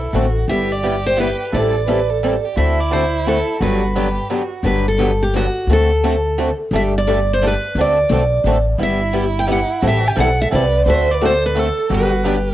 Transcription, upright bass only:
0.13 A1
0.48 G1
1.53 A1
2.57 D2
3.61 G1
4.63 G1
5.67 D2
6.71 G1
7.75 D2
8.10 B1
8.44 A1
8.78 G1
9.83 A1
10.17 B1
10.52 C2
10.86 D2
11.90 G1

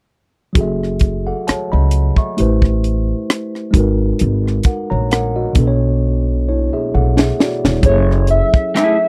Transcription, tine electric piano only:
0.53 F#3 F#4 G#4
0.59 A4 E5
1.27 A4 F#5
1.47 C#5 A5
1.72 D#5 B5
2.18 E5 C#6
2.37 A3 E4 G4 B4 C5
3.71 G#3 D#4
3.75 F#4 A#4 B4
4.66 A#4 F#5
4.90 C#5 A#5
5.12 A#4 F#5
5.36 F#4 D#5
5.53 B2 B3 D4
5.59 A4 B4
5.67 C#5
6.49 E4 C#5
6.73 G#4 E5
6.95 A4 F#5
7.19 G#4 E5
7.40 F#4 D5
7.64 E4 C#5
7.81 F#3 C#4
7.85 G#4 A4 E5

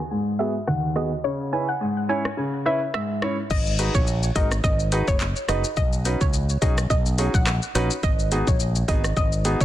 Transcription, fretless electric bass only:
3.51 G#1
3.95 A#1
4.36 G#1
4.64 G#1
5.08 F#1
5.49 F#1
5.77 B1
6.21 C#2
6.62 B1
6.90 B1
7.34 A#1
7.75 A#1
8.03 G#1
8.47 A#1
8.88 G#1
9.17 G#1
9.61 F#1

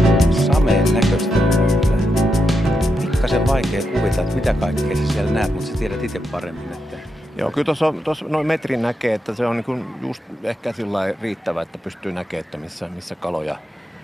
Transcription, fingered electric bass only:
Already playing: A1
0.20 E2
0.69 A1
1.02 A1
1.35 A1
1.83 A1
2.33 A1
2.81 E2
3.31 A1
3.63 A1
3.96 A1
4.44 D2
4.94 D2
5.42 A1
5.91 D2
6.24 D2
6.56 D2
7.05 D2
7.54 D2
8.02 A1
8.53 D2
8.85 D2
9.17 D2

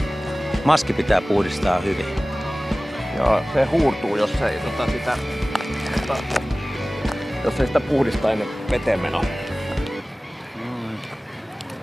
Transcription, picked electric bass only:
0.00 D2
0.26 D2
0.82 C#2
1.36 D2
1.64 D2
1.91 C#2
2.18 D2
2.44 D2
2.99 B1
3.26 A1
3.54 C#2
4.34 D2
4.62 D2
5.14 C#2
5.70 D2
5.97 D2
6.23 C#2
6.51 G1
6.78 G1
7.33 B1
7.59 D2
7.88 D2
8.69 G1
8.95 G1
9.50 F#1

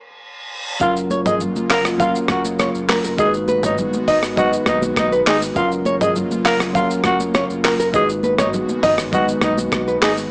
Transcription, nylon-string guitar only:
0.81 F5
1.11 C#5
1.26 D#5
1.70 F5
2.00 F5
2.59 C#5
2.89 A#4
3.05 A#4
3.19 D#5
3.49 B4
3.64 C#5
4.08 D#5
4.37 D#5
5.12 B4
5.27 G#4
5.56 F5
5.86 C#5
6.01 D#5
6.45 F5
6.75 F5
7.34 C#5
7.64 A#4
7.80 A#4
7.94 D#5
8.24 B4
8.39 C#5
8.83 D#5
9.13 D#5
9.88 B4
10.02 G#4

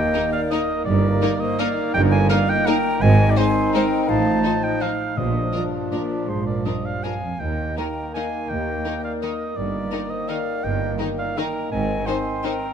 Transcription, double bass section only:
0.86 G1
1.94 G1
3.02 G#1
4.09 A1
5.17 A#1
6.28 A#1
7.40 D#2
8.49 D#2
9.57 G1
10.64 G1
11.71 G#1

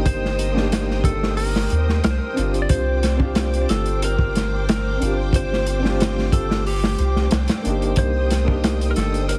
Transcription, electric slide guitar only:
0.06 C5
1.05 A4
1.37 A#4
2.05 A#4
2.10 C5
2.18 A#4
2.62 D5
2.70 C5
3.70 A4
4.04 A#4
4.70 A#4
5.36 C5
6.33 A4
6.67 G4
7.98 C5
8.91 A#4
8.96 A4
9.29 A#4

